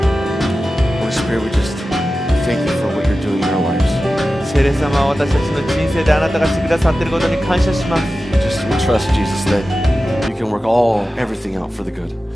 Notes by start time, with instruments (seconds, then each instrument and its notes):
0.02 upright bass E2, steel-string acoustic guitar A2 E3 A3 C#4 E4, clean electric guitar A2 G3 E4, kick, snare, ride
0.24 clean electric guitar A2 G3 E4, steel-string acoustic guitar A3 C#4 E4, ride
0.40 upright bass F#2, clean electric guitar A2 F#3, steel-string acoustic guitar E3 A3 C#4 E4, snare, ride
0.62 clean electric guitar A2 F#3 E4, steel-string acoustic guitar A3 C#4 E4, snare, ride
0.77 upright bass A1, steel-string acoustic guitar A2 E3 A3 C#4 E4, clean electric guitar A2 E3, kick, ride
1.00 clean electric guitar A2 E3, steel-string acoustic guitar A3 C#4 E4, snare, ride
1.15 upright bass C#2, clean electric guitar A2 F#3, steel-string acoustic guitar E3 A3 C#4 E4, snare, ride
1.37 clean electric guitar A2 F#3, steel-string acoustic guitar A3 C#4 E4, ride
1.52 upright bass E2, steel-string acoustic guitar A2 E3 A3 C#4 E4, clean electric guitar A2 G3, kick, snare, ride
1.75 clean electric guitar A2 G3, steel-string acoustic guitar A3 C#4 E4, snare, ride
1.91 upright bass F#2, clean electric guitar A2 F#3 F#5, steel-string acoustic guitar E3 A3 C#4, snare, ride
1.95 steel-string acoustic guitar E4
2.13 clean electric guitar A2 F#3, steel-string acoustic guitar A3 C#4 E4, ride
2.28 upright bass D2, steel-string acoustic guitar D3 A3 D4 F#4, clean electric guitar D3 A3 E5, kick, ride
2.51 clean electric guitar D3 A3 D5, steel-string acoustic guitar A3 D4 F#4, ride
2.66 upright bass F#2, steel-string acoustic guitar D3 A3 D4, clean electric guitar D3 B3 C#5, snare, ride
2.70 steel-string acoustic guitar F#4
2.89 clean electric guitar D3 B3 D5, steel-string acoustic guitar D4 F#4, ride
2.93 steel-string acoustic guitar A3
3.04 upright bass A2, clean electric guitar D3 C4, steel-string acoustic guitar D3 A3 D4 F#4, kick, ride
3.26 clean electric guitar D3 C4, steel-string acoustic guitar A3 D4 F#4, ride
3.42 upright bass F#2, steel-string acoustic guitar D3 A3 D4 F#4, clean electric guitar D3 B3 F#5, snare, ride
3.65 clean electric guitar D3 B3, steel-string acoustic guitar A3 D4 F#4, ride
3.80 upright bass E1, steel-string acoustic guitar E2 B2 E3 G#3 D4 E4, clean electric guitar E2 B2 E5, kick, ride
4.02 clean electric guitar E2 B2 D5, steel-string acoustic guitar E3 G#3 D4 E4, ride
4.17 upright bass G#1, clean electric guitar E2 C#3 C#5, steel-string acoustic guitar E3 G#3 D4, snare, ride
4.22 steel-string acoustic guitar E4
4.40 clean electric guitar E2 C#3 E5, steel-string acoustic guitar G#3 D4 E4, ride
4.44 steel-string acoustic guitar E3
4.55 upright bass B1, steel-string acoustic guitar E2 B2 E3 G#3 D4 E4, clean electric guitar E2 D3, kick, snare, ride
4.78 clean electric guitar E2 D3, steel-string acoustic guitar E3 G#3 D4 E4, ride
4.92 upright bass G#1, clean electric guitar E2 C#3, steel-string acoustic guitar E3 G#3 D4 E4, kick, snare, ride
5.14 clean electric guitar E2 C#3, steel-string acoustic guitar E3 G#3 D4 E4, ride
5.30 upright bass A1, steel-string acoustic guitar A2 E3 A3 C#4 E4, clean electric guitar A2 E3 B4, kick, ride
5.52 clean electric guitar A2 E3, steel-string acoustic guitar A3 C#4 E4, snare, ride
5.67 upright bass C#2, clean electric guitar A2 F#3 C#5, steel-string acoustic guitar E3 A3 E4, snare, ride
5.89 clean electric guitar A2 F#3 B4, steel-string acoustic guitar A3 C#4 E4, ride
6.05 upright bass E2, steel-string acoustic guitar A2 E3 A3 C#4 E4, clean electric guitar A2 G3 C#5, kick, snare, ride
6.28 clean electric guitar A2 G3 E5, steel-string acoustic guitar A3 C#4 E4, ride
6.43 upright bass D2, clean electric guitar A2 F#3 E5, steel-string acoustic guitar E3 A3 C#4 E4, snare, ride
6.66 clean electric guitar A2 F#3, steel-string acoustic guitar A3 C#4 E4, snare, ride
6.81 upright bass E1, steel-string acoustic guitar E2 B2 E3 G#3 D4 E4, clean electric guitar E2 B2 B4, kick, ride
7.03 clean electric guitar E2 B2, steel-string acoustic guitar E3 G#3 D4 E4, ride
7.19 upright bass G#1, clean electric guitar E2 C#3 C#5, steel-string acoustic guitar E3 G#3 D4 E4, snare, ride
7.40 clean electric guitar E2 C#3 B4, steel-string acoustic guitar E3 G#3 D4 E4, ride
7.57 upright bass B1, steel-string acoustic guitar E2 B2 E3 G#3 D4 E4, clean electric guitar E2 D3 C#5, kick, snare, ride
7.80 clean electric guitar E2 D3 E5, steel-string acoustic guitar E3 G#3 D4 E4, snare, ride
7.95 upright bass G#1, clean electric guitar E2 C#3 G#5, steel-string acoustic guitar E3 G#3 D4 E4, snare, ride
8.17 clean electric guitar E2 C#3, steel-string acoustic guitar G#3 D4 E4, ride
8.21 steel-string acoustic guitar E3
8.32 upright bass A1, clean electric guitar A2 E3 C#5, steel-string acoustic guitar A2 E3 A3 C#4 E4, kick, ride
8.55 clean electric guitar A2 E3 E5, steel-string acoustic guitar A3 C#4 E4, snare, ride
8.70 upright bass C#2, clean electric guitar A2 F#3 F#5, steel-string acoustic guitar E3 A3 C#4 E4, snare, ride
8.92 clean electric guitar A2 F#3 A5, steel-string acoustic guitar A3 C#4 E4, ride
9.07 upright bass E2, steel-string acoustic guitar A2 E3 A3 C#4 E4, clean electric guitar A2 G3, kick, snare, ride
9.30 clean electric guitar A2 G3, steel-string acoustic guitar A3 C#4 E4, snare, ride
9.46 upright bass F#2, clean electric guitar A2 F#3, steel-string acoustic guitar E3 A3 C#4 E4, snare, ride
9.69 clean electric guitar A2 F#3 F#5, steel-string acoustic guitar A3 C#4 E4, snare, ride
9.84 upright bass E1, steel-string acoustic guitar E2 B2 E3 G#3 D4 E4, clean electric guitar E2 B2 E5, kick, ride
10.06 clean electric guitar E2 B2 C#5, steel-string acoustic guitar G#3 D4 E4, snare, ride
10.11 steel-string acoustic guitar E3
10.22 upright bass G#1, clean electric guitar E2 C#3 E5, steel-string acoustic guitar E3 G#3 D4, snare, ride